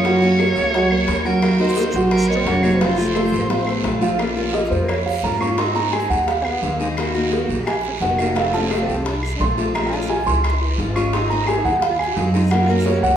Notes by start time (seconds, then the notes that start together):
Already playing: F#2 C#5
0.04 C#3 F#3 A#3 C#4 F#4 F#5, high bongo, long guiro
0.22 F#3 A#3 C#4 F#4
0.39 F#3 A#3 C#4 F#4 A#4 C#5, high bongo, short guiro, claves
0.56 C#2, high bongo, short guiro
0.74 F#3 F#4 F#5, muted steel-string acoustic guitar stroke, high bongo, long guiro
0.91 A#3 A#4 C#5, high bongo, claves
1.07 D#2 F#3 A#3 C#4 F#4, high bongo, low bongo, short guiro
1.25 F#3 A#3 C#4 F#4 A#4 F#5, high bongo, short guiro
1.42 D#3 A#3 D#4 F#4, high bongo, long guiro, claves
1.59 A#3 D#4 F#4 A#4 C5 D#5, high bongo
1.76 D#3 A#3 D#4 F#4, high bongo, short guiro
1.94 A#1 F#3 F#4 F#5, high bongo, short guiro
2.11 A#4, muted steel-string acoustic guitar stroke, high bongo, long guiro, claves
2.28 A#3 A#4 C#5 D#5
2.45 F1 D#3 F#3 A#3 D#4 F#4 F#5, high bongo, low bongo, short guiro
2.63 A#3 D#4 F#4 C#5, high bongo, short guiro, claves
2.81 C3 F3 A3 C4 F4 C5 F5, high bongo, long guiro
2.98 F3 A3 C4 F4
3.15 F3 A3 C4 F4 A4 C5, high bongo, short guiro, claves
3.32 A1, high bongo, short guiro
3.50 F3 F4 F5, muted steel-string acoustic guitar stroke, high bongo, long guiro
3.66 A3 A4 C5, high bongo, claves
3.84 A#1 F3 A3 C4 F4, high bongo, low bongo, short guiro
4.01 F3 A3 C4 F4 F5, high bongo, short guiro
4.19 F3 A#3 C#4 F4, high bongo, long guiro, claves
4.36 A#3 C#4 F4, high bongo
4.54 F3 A#3 C#4 F4 D#5, high bongo, short guiro
4.71 F2 C5, short guiro
4.88 C#5, muted steel-string acoustic guitar stroke, high bongo, long guiro, claves
5.06 F5, high bongo
5.23 G#2 F3 A#3 C#4 F4 A#5, high bongo, low bongo, short guiro
5.41 A#3 C#4 F4 C#6, high bongo, short guiro, claves
5.58 D#3 G#3 C4 D#4 G#4 C6, high bongo, long guiro
5.75 G#3 C4 D#4 G#4 A#5, high bongo
5.92 G#3 C4 D#4 G#4 G#5, high bongo, short guiro, claves
6.09 D#2 F#5, short guiro
6.27 F5, muted steel-string acoustic guitar stroke, high bongo, long guiro
6.45 high bongo, claves
6.62 D#2 G#3 C4 D#4 G#4, high bongo, low bongo, short guiro
6.80 G#3 C4 D#4 G#4, high bongo, short guiro
6.97 D#3 A#3 D#4 F#4, high bongo, long guiro, claves
7.14 A#3 D#4 F#4, high bongo
7.32 D#3 A#3 D#4 F#4, high bongo, short guiro
7.49 A#1, short guiro
7.67 G#5, muted steel-string acoustic guitar stroke, high bongo, long guiro, claves
7.85 high bongo
8.00 F1 D#3 A#3 D#4 F#4 F#5, high bongo, low bongo, short guiro
8.18 A#3 D#4 F#4, high bongo, short guiro, claves
8.35 C3 F3 A3 C4 F4 F5, high bongo, long guiro
8.53 F3 A3 C4 F4 A5, high bongo
8.71 F3 A3 C4 F4, high bongo, short guiro, claves
8.88 C2, short guiro
9.05 muted steel-string acoustic guitar stroke, high bongo, long guiro
9.23 high bongo, claves
9.39 A#1 F3 A3 C4 F4 C6, high bongo, low bongo, short guiro
9.57 F3 A3 C4 F4, high bongo, short guiro
9.74 F3 G#3 C#4 F4 A#5, high bongo, long guiro, claves
9.92 G#3 C#4 F4, high bongo
10.09 F3 G#3 C#4 F4 G#5, high bongo, short guiro
10.26 C#2 C6, short guiro
10.44 muted steel-string acoustic guitar stroke, high bongo, long guiro, claves
10.62 high bongo
10.78 G#1 F3 G#3 C#4 F4, high bongo, low bongo, short guiro
10.95 G#3 C#4 F4 C#6, high bongo, short guiro, claves
11.13 D#3 G#3 C4 D#4 G#4 C6, high bongo, long guiro
11.30 G#3 C4 D#4 G#4 A#5, high bongo
11.47 G#3 C4 D#4 G#4 G#5, high bongo, short guiro, claves
11.65 D#2 F#5, short guiro
11.82 F5, muted steel-string acoustic guitar stroke, high bongo, long guiro
11.99 G#5, high bongo, claves
12.17 F#2 G#3 C4 D#4 G#4, high bongo, low bongo, short guiro
12.34 G#3 C4 D#4 G#4, high bongo, short guiro
12.51 C#3 F#3 A#3 C#4 F#4 F#5, high bongo, long guiro, claves
12.68 F#3 A#3 C#4 F#4 A#4, high bongo
12.86 F#3 A#3 C#4 F#4 C#5, high bongo, short guiro
13.03 C#2 F#5, short guiro